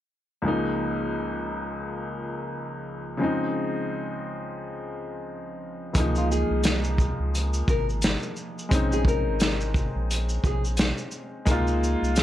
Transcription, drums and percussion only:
5.95 kick, closed hi-hat, shaker
6.15 shaker
6.32 shaker
6.64 snare, closed hi-hat, shaker
6.84 shaker
6.98 kick, shaker
7.35 closed hi-hat, shaker
7.54 shaker
7.68 kick, shaker
7.89 shaker
8.02 snare, closed hi-hat, shaker
8.23 shaker
8.36 shaker
8.59 shaker
8.71 kick, closed hi-hat, shaker
8.92 shaker
9.05 kick, shaker
9.40 snare, closed hi-hat, shaker
9.61 shaker
9.74 kick, shaker
10.11 closed hi-hat, shaker
10.29 shaker
10.44 kick, shaker
10.65 shaker
10.77 snare, closed hi-hat, shaker
10.98 shaker
11.11 shaker
11.47 kick, closed hi-hat, shaker
11.67 shaker
11.84 shaker
12.04 shaker
12.16 snare, closed hi-hat, shaker

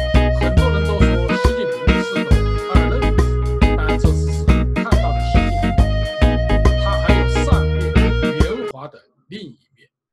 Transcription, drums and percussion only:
0.14 kick, closed hi-hat
0.42 closed hi-hat
0.57 kick, closed hi-hat
0.85 closed hi-hat
1.00 kick, open hi-hat
1.28 closed hi-hat
1.44 kick, cross-stick, closed hi-hat
1.72 closed hi-hat
1.87 kick, open hi-hat
2.16 closed hi-hat
2.31 kick, closed hi-hat
2.58 closed hi-hat
2.75 kick, closed hi-hat
3.02 closed hi-hat
3.18 kick, cross-stick, closed hi-hat
3.45 closed hi-hat
3.62 kick, closed hi-hat
3.89 closed hi-hat
4.04 kick, closed hi-hat
4.33 closed hi-hat
4.48 kick, cross-stick, closed hi-hat
4.76 closed hi-hat
4.91 kick, cross-stick, closed hi-hat
5.20 closed hi-hat
5.34 kick, open hi-hat
5.62 closed hi-hat
5.78 kick, closed hi-hat
6.05 closed hi-hat
6.21 kick, closed hi-hat
6.49 closed hi-hat
6.65 kick, cross-stick, closed hi-hat
6.92 closed hi-hat
7.09 kick, closed hi-hat
7.37 closed hi-hat
7.52 kick, closed hi-hat
7.80 closed hi-hat
7.96 kick, closed hi-hat
8.24 closed hi-hat
8.40 kick, cross-stick, closed hi-hat
8.68 closed hi-hat

